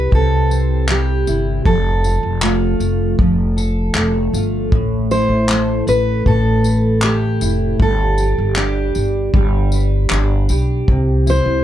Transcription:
0.00 0.10 C3 medium
0.00 0.88 G3 medium
0.00 1.26 E4 medium
0.00 0.10 B4 loud
0.11 1.23 C2 medium
0.11 1.73 C3 medium
0.11 0.86 A4 loud
0.11 kick loud
0.50 3.56 C5 medium
0.50 tambourine medium
0.89 1.73 G3 medium
0.89 1.62 G4 medium
0.89 clap loud
1.27 1.62 G1 medium
1.27 1.73 E4 medium
1.27 tambourine medium
1.65 2.19 F1 loud
1.65 3.18 F3 medium
1.65 2.38 A4 medium
1.65 kick loud
2.04 4.33 F4 medium
2.04 tambourine medium
2.23 2.76 F1 loud
2.42 3.95 A3 medium
2.42 3.15 F4 medium
2.42 clap loud
2.80 3.15 F1 medium
2.80 tambourine medium
3.19 3.92 F1 loud
3.19 4.80 F3 medium
3.19 kick loud
3.57 6.64 A4 medium
3.57 tambourine medium
3.95 4.30 F1 medium
3.95 5.50 A3 medium
3.95 clap loud
4.33 4.73 G1 medium
4.33 4.80 F4 medium
4.33 tambourine medium
4.72 5.26 A1 loud
4.72 6.25 A2 medium
4.72 kick loud
5.11 7.41 E4 medium
5.11 5.84 C5 loud
5.11 tambourine medium
5.29 5.83 A1 medium
5.49 7.02 A3 medium
5.49 clap loud
5.87 6.23 A1 medium
5.87 6.24 B4 loud
5.87 tambourine medium
6.26 7.38 A1 medium
6.26 7.88 A2 medium
6.26 7.04 A4 loud
6.26 kick loud
6.64 9.73 B4 medium
6.64 tambourine medium
7.02 7.79 A3 medium
7.02 7.77 G4 medium
7.02 clap loud
7.41 7.77 F1 medium
7.41 7.88 E4 medium
7.41 tambourine medium
7.80 8.34 G1 loud
7.80 9.34 G3 medium
7.80 8.54 A4 medium
7.80 kick loud
8.18 10.49 G4 medium
8.18 tambourine medium
8.38 8.92 G1 medium
8.56 10.10 D4 medium
8.56 9.30 G4 medium
8.56 clap loud
8.95 9.31 G1 medium
8.95 tambourine medium
9.34 10.07 G1 loud
9.34 11.63 G3 medium
9.34 kick loud
9.72 10.96 B4 medium
9.72 tambourine medium
10.10 10.47 G1 medium
10.10 10.96 D4 medium
10.10 clap loud
10.49 10.85 B1 medium
10.49 11.26 G4 medium
10.49 tambourine medium
10.88 11.42 C2 loud
10.88 11.63 C3 medium
10.88 kick loud
11.26 11.63 E4 medium
11.26 11.63 C5 loud
11.26 tambourine medium
11.46 11.63 C2 loud

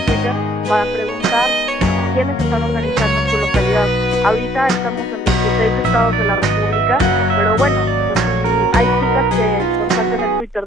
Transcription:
0.00 0.21 D#5 medium
0.07 0.65 G#2 medium
0.07 1.60 G#2 medium
0.07 0.65 D#3 medium
0.07 0.64 G#3 medium
0.07 0.64 B3 medium
0.07 0.65 D#4 medium
0.07 0.34 F#4 medium
0.07 0.68 A#4 medium
0.07 0.36 C#5 medium
0.07 kick loud
0.07 closed hi-hat medium
0.34 1.80 G#4 medium
0.34 1.81 D#5 medium
0.64 1.21 G#3 medium
0.64 1.22 B3 medium
0.64 1.22 D#4 medium
0.64 1.10 B4 medium
0.64 closed hi-hat medium
1.08 1.21 C#5 medium
1.22 1.81 G#3 medium
1.22 1.81 B3 medium
1.22 1.81 D#4 medium
1.22 1.81 A#4 medium
1.22 1.69 D#5 loud
1.22 snare medium
1.22 closed hi-hat medium
1.68 1.96 C#5 medium
1.81 2.32 F#2 loud
1.81 2.39 F#2 medium
1.81 2.39 C#3 medium
1.81 2.39 F#3 medium
1.81 2.38 A#3 medium
1.81 2.39 C#4 medium
1.81 2.07 G#4 medium
1.81 2.39 A#4 medium
1.81 2.03 B4 medium
1.81 2.09 D#5 medium
1.81 kick loud
1.81 closed hi-hat medium
2.03 3.54 A#4 medium
2.07 3.53 F#4 medium
2.07 3.54 C#5 medium
2.39 2.88 D#2 medium
2.39 2.96 F#3 medium
2.39 2.96 A#3 medium
2.39 2.96 C#4 medium
2.39 2.84 A#4 medium
2.39 2.97 A#4 medium
2.39 closed hi-hat medium
2.83 2.98 B4 medium
2.96 3.46 C#2 medium
2.96 3.55 F#3 medium
2.96 3.55 A#3 medium
2.96 3.55 C#4 medium
2.96 3.55 A#4 medium
2.96 3.26 C#5 loud
2.96 snare medium
2.96 closed hi-hat medium
3.27 3.56 C#5 medium
3.54 5.06 B1 medium
3.54 4.12 B2 medium
3.54 4.10 F#3 medium
3.54 4.10 B3 medium
3.54 4.11 D#4 medium
3.54 5.26 F#4 medium
3.54 4.12 F#4 medium
3.54 3.76 A#4 medium
3.54 4.70 B4 medium
3.54 3.83 C#5 medium
3.54 kick medium
3.54 closed hi-hat medium
3.76 5.27 B4 medium
3.83 5.27 D#5 medium
4.11 4.67 F#3 medium
4.11 4.68 B3 medium
4.11 4.68 D#4 medium
4.11 4.69 F#4 medium
4.11 closed hi-hat medium
4.69 4.98 F#3 medium
4.69 4.98 B3 medium
4.69 4.97 D#4 medium
4.69 4.96 F#4 medium
4.69 snare medium
4.69 closed hi-hat medium
4.97 5.26 B3 soft
4.97 5.26 D#4 soft
4.97 5.26 F#4 medium
5.26 5.78 B1 medium
5.26 5.84 B2 medium
5.26 5.84 F#3 medium
5.26 5.84 B3 medium
5.26 5.85 D#4 medium
5.26 5.86 F#4 medium
5.26 6.98 F#4 medium
5.26 6.99 B4 medium
5.26 7.00 D#5 medium
5.26 kick loud
5.26 crash loud
5.84 6.34 A#1 medium
5.84 6.41 F#3 medium
5.84 6.42 B3 medium
5.84 6.41 D#4 medium
5.84 6.43 F#4 medium
5.84 6.12 E5 medium
5.84 closed hi-hat medium
6.13 6.41 D5 medium
6.42 6.91 G#1 medium
6.42 7.00 F#3 medium
6.42 7.00 B3 medium
6.42 7.00 D#4 medium
6.42 7.00 F#4 medium
6.42 6.71 D#5 medium
6.42 snare medium
6.42 closed hi-hat medium
6.73 7.00 E5 medium
6.99 7.51 F#1 medium
6.99 7.58 F#2 medium
6.99 7.58 C#3 medium
6.99 7.57 F#3 medium
6.99 7.57 A#3 medium
6.99 7.57 C#4 medium
6.99 8.71 F#4 medium
6.99 7.58 F#4 medium
6.99 7.21 B4 medium
6.99 7.26 D#5 medium
6.99 7.29 F#5 loud
6.99 kick loud
6.99 closed hi-hat medium
7.21 8.72 A#4 medium
7.26 8.72 C#5 medium
7.26 7.58 E5 medium
7.57 8.07 G#1 medium
7.57 8.14 F#3 medium
7.57 8.14 A#3 medium
7.57 8.15 C#4 medium
7.57 8.16 F#4 medium
7.57 7.87 D#5 medium
7.57 closed hi-hat medium
7.87 8.15 D5 medium
8.15 8.64 A#1 medium
8.15 8.44 F#3 soft
8.15 8.44 A#3 medium
8.15 8.44 C#4 medium
8.15 8.44 F#4 medium
8.15 8.44 C#5 medium
8.15 snare medium
8.15 closed hi-hat medium
8.44 8.73 F#3 soft
8.44 8.74 A#3 soft
8.44 8.74 C#4 soft
8.44 8.74 F#4 medium
8.44 8.72 A#4 medium
8.73 10.25 B1 loud
8.73 9.31 B2 medium
8.73 9.31 F#3 medium
8.73 9.30 B3 medium
8.73 9.31 D#4 medium
8.73 10.40 F#4 medium
8.73 9.33 F#4 medium
8.73 8.94 A#4 medium
8.73 9.01 B4 medium
8.73 9.00 C#5 medium
8.73 kick loud
8.73 closed hi-hat medium
8.94 10.40 B4 medium
9.00 9.30 A#4 medium
9.00 10.40 D#5 medium
9.31 9.60 F#3 medium
9.31 9.60 B3 medium
9.31 9.60 D#4 medium
9.31 9.59 F#4 medium
9.31 9.59 G#4 medium
9.31 closed hi-hat medium
9.60 9.89 B3 soft
9.60 9.89 D#4 soft
9.60 9.88 F4 medium
9.60 9.89 F#4 soft
9.89 10.40 F#3 medium
9.89 10.40 B3 medium
9.89 10.40 D#4 medium
9.89 10.17 F#4 medium
9.89 10.40 F#4 medium
9.89 snare medium
9.89 closed hi-hat medium
10.19 10.40 G#4 medium

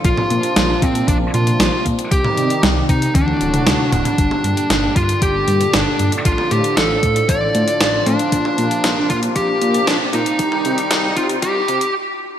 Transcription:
0.00 2.08 F3 medium
0.00 2.08 F4 medium
0.05 0.14 A#1 loud
0.05 3.12 C3 medium
0.05 2.09 A#3 medium
0.05 2.09 D4 medium
0.05 0.85 F4 loud
0.05 kick loud
0.05 closed hi-hat medium
0.17 mid tom medium
0.30 0.40 A#2 medium
0.30 closed hi-hat medium
0.43 closed hi-hat medium
0.56 0.75 A#1 medium
0.56 snare loud
0.56 closed hi-hat medium
0.82 1.01 A#2 loud
0.82 1.08 C4 medium
0.82 kick loud
0.82 closed hi-hat medium
0.95 closed hi-hat medium
1.08 1.26 A#1 medium
1.08 1.15 D4 medium
1.08 kick loud
1.08 closed hi-hat medium
1.34 1.52 A#2 loud
1.34 1.82 F4 medium
1.34 closed hi-hat medium
1.47 closed hi-hat medium
1.60 1.69 A#1 medium
1.60 snare loud
1.60 closed hi-hat medium
1.86 1.95 A#2 loud
1.86 kick medium
1.86 closed hi-hat medium
1.99 closed hi-hat medium
2.11 2.21 C2 loud
2.11 3.14 D#3 medium
2.11 3.14 G3 medium
2.11 3.14 D#4 medium
2.11 3.14 G4 medium
2.11 2.60 G4 loud
2.11 kick loud
2.11 closed hi-hat medium
2.24 mid tom medium
2.37 2.47 C3 medium
2.37 closed hi-hat medium
2.50 closed hi-hat medium
2.63 2.82 C2 medium
2.63 snare loud
2.63 closed hi-hat medium
2.89 3.08 C3 loud
2.89 3.13 D#4 loud
2.89 kick loud
2.89 closed hi-hat medium
3.02 closed hi-hat medium
3.15 3.33 D2 medium
3.15 4.17 A2 medium
3.15 4.17 D3 medium
3.15 4.17 F#3 medium
3.15 4.17 D4 medium
3.15 3.89 D4 loud
3.15 4.17 F#4 medium
3.15 kick loud
3.15 closed hi-hat medium
3.15 high tom medium
3.28 high tom medium
3.41 3.59 D1 medium
3.41 closed hi-hat medium
3.54 closed hi-hat medium
3.54 mid tom medium
3.67 3.76 D2 medium
3.67 snare loud
3.67 closed hi-hat medium
3.67 mid tom medium
3.92 4.02 D1 medium
3.92 4.96 D4 medium
3.92 kick medium
3.92 closed hi-hat medium
3.92 mid tom loud
4.05 closed hi-hat medium
4.05 mid tom medium
4.18 4.28 G1 loud
4.18 6.23 A#2 medium
4.18 8.28 D3 medium
4.18 6.23 G3 medium
4.18 10.35 D4 medium
4.18 6.23 G4 medium
4.18 kick loud
4.18 closed hi-hat medium
4.31 mid tom medium
4.44 4.53 G2 medium
4.44 closed hi-hat medium
4.57 closed hi-hat medium
4.70 4.89 G1 medium
4.70 snare loud
4.70 closed hi-hat medium
4.96 5.14 G2 loud
4.96 5.20 F4 medium
4.96 kick loud
4.96 closed hi-hat medium
5.09 closed hi-hat medium
5.22 5.40 G1 medium
5.22 5.75 G4 loud
5.22 kick loud
5.22 closed hi-hat medium
5.48 5.66 G2 loud
5.48 closed hi-hat medium
5.61 closed hi-hat medium
5.74 5.83 G1 medium
5.74 6.10 D4 medium
5.74 snare loud
5.74 closed hi-hat medium
5.99 6.09 G2 loud
5.99 closed hi-hat medium
6.12 closed hi-hat medium
6.25 6.35 A1 loud
6.25 8.30 A2 medium
6.25 10.35 F3 medium
6.25 6.52 F4 loud
6.25 10.35 F4 medium
6.25 kick loud
6.25 closed hi-hat loud
6.38 mid tom medium
6.51 6.60 A2 medium
6.51 6.77 G4 medium
6.51 closed hi-hat medium
6.64 closed hi-hat medium
6.77 6.95 A1 medium
6.77 7.30 A4 loud
6.77 snare loud
6.77 closed hi-hat medium
7.03 7.21 A2 loud
7.03 kick loud
7.03 closed hi-hat medium
7.16 closed hi-hat medium
7.29 7.47 A1 medium
7.29 8.09 D5 loud
7.29 kick loud
7.29 closed hi-hat medium
7.55 7.64 A2 loud
7.55 closed hi-hat medium
7.68 closed hi-hat medium
7.81 7.99 A1 loud
7.81 snare loud
7.81 closed hi-hat loud
8.06 8.16 A2 medium
8.06 9.10 D4 medium
8.06 closed hi-hat medium
8.19 closed hi-hat medium
8.32 8.41 A#1 loud
8.32 11.91 C3 medium
8.32 10.37 A#3 medium
8.32 kick loud
8.32 closed hi-hat medium
8.45 mid tom medium
8.58 8.67 A#2 medium
8.58 closed hi-hat medium
8.71 closed hi-hat medium
8.84 9.02 A#1 medium
8.84 snare loud
8.84 closed hi-hat medium
9.10 9.28 A#2 loud
9.10 9.17 F4 medium
9.10 kick loud
9.10 closed hi-hat medium
9.23 closed hi-hat medium
9.36 9.54 A#1 medium
9.36 9.84 G4 loud
9.36 kick loud
9.36 closed hi-hat medium
9.62 9.80 A#2 loud
9.62 closed hi-hat medium
9.74 closed hi-hat medium
9.87 9.97 A#1 loud
9.87 9.95 D4 medium
9.87 snare loud
9.87 closed hi-hat medium
10.13 10.23 A#2 loud
10.13 11.16 D#4 loud
10.13 closed hi-hat medium
10.26 closed hi-hat medium
10.39 10.48 C2 loud
10.39 11.93 D#3 medium
10.39 11.93 G3 medium
10.39 11.93 D#4 medium
10.39 11.93 G4 medium
10.39 kick loud
10.39 closed hi-hat medium
10.52 mid tom medium
10.65 10.74 C3 medium
10.65 closed hi-hat medium
10.78 closed hi-hat medium
10.91 11.09 C2 medium
10.91 snare loud
10.91 closed hi-hat medium
11.17 11.35 C3 loud
11.17 11.24 F4 medium
11.17 kick loud
11.17 closed hi-hat medium
11.29 closed hi-hat medium
11.42 11.61 C2 medium
11.42 11.91 G4 medium
11.42 kick loud
11.42 closed hi-hat medium
11.68 11.78 C3 loud
11.68 closed hi-hat medium
11.81 closed hi-hat medium

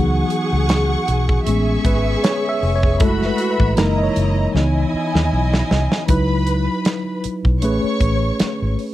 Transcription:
0.00 0.22 C#2 loud
0.00 1.05 E3 medium
0.00 1.05 F#3 medium
0.00 1.05 B3 medium
0.00 1.05 D#4 medium
0.00 0.54 F#4 medium
0.00 1.44 G#4 medium
0.00 1.43 F#5 medium
0.00 1.43 C#6 medium
0.30 closed hi-hat medium
0.53 0.95 C#2 medium
0.69 snare loud
0.69 closed hi-hat medium
1.08 1.37 B1 medium
1.08 closed hi-hat medium
1.29 kick medium
1.45 1.76 A1 loud
1.45 1.99 G#3 medium
1.45 1.99 B3 soft
1.45 2.00 C#4 medium
1.45 2.97 G#4 medium
1.45 2.97 E5 medium
1.45 2.97 C#6 medium
1.45 closed hi-hat medium
1.85 2.14 G#1 loud
1.85 2.25 B4 medium
1.85 kick medium
1.85 closed hi-hat medium
2.24 2.48 C#5 loud
2.24 snare loud
2.24 closed hi-hat medium
2.49 2.61 E5 loud
2.63 3.01 F1 loud
2.63 open hi-hat soft
2.76 3.02 C#5 medium
2.83 kick medium
3.00 3.30 F#1 loud
3.00 3.74 G#3 medium
3.00 3.74 A3 medium
3.00 3.74 E4 medium
3.00 3.76 F#4 medium
3.00 3.27 A4 medium
3.00 3.76 E5 medium
3.00 3.76 B5 loud
3.00 kick loud
3.00 closed hi-hat loud
3.22 3.50 B4 medium
3.22 snare soft
3.38 closed hi-hat medium
3.51 3.75 B4 medium
3.60 3.73 A1 medium
3.60 kick medium
3.77 4.07 F#1 medium
3.77 4.30 E3 medium
3.77 4.30 G#3 soft
3.77 4.30 A#3 medium
3.77 4.30 D#4 medium
3.77 4.54 E4 medium
3.77 3.99 A#4 medium
3.77 4.53 D#5 medium
3.77 4.53 A#5 medium
3.77 snare loud
3.77 closed hi-hat medium
3.98 4.04 D#5 medium
4.03 5.15 C#5 medium
4.16 4.46 F#1 medium
4.16 closed hi-hat medium
4.54 4.84 C#2 loud
4.54 5.07 E3 medium
4.54 5.08 B3 soft
4.54 5.08 D#4 medium
4.54 6.06 E4 medium
4.54 6.06 D#5 medium
4.54 6.06 G#5 medium
4.54 snare medium
4.94 muted fingered electric bass stroke medium
5.15 5.28 D#2 loud
5.15 snare medium
5.33 5.62 B1 loud
5.54 snare medium
5.71 5.87 C2 loud
5.71 snare medium
5.92 snare medium
6.08 6.67 C#2 loud
6.08 7.02 F#3 medium
6.08 7.03 D#4 medium
6.08 7.03 E4 medium
6.08 7.22 B4 medium
6.08 7.03 B4 loud
6.08 7.22 B5 loud
6.08 kick loud
6.08 closed hi-hat loud
6.47 closed hi-hat medium
6.85 snare medium
6.85 closed hi-hat medium
7.24 muted fingered electric bass stroke soft
7.24 closed hi-hat medium
7.45 7.64 B1 medium
7.45 kick medium
7.60 7.79 A1 loud
7.60 8.56 A3 medium
7.60 8.57 C#4 medium
7.60 8.57 G#4 medium
7.60 8.75 C#5 medium
7.60 8.75 C#6 loud
7.60 closed hi-hat medium
7.64 8.57 B4 medium
7.84 muted fingered electric bass stroke soft
8.00 8.30 A1 medium
8.00 kick medium
8.00 closed hi-hat medium
8.39 muted fingered electric bass stroke soft
8.39 snare loud
8.39 closed hi-hat medium
8.62 8.75 G#1 medium
8.79 open hi-hat soft

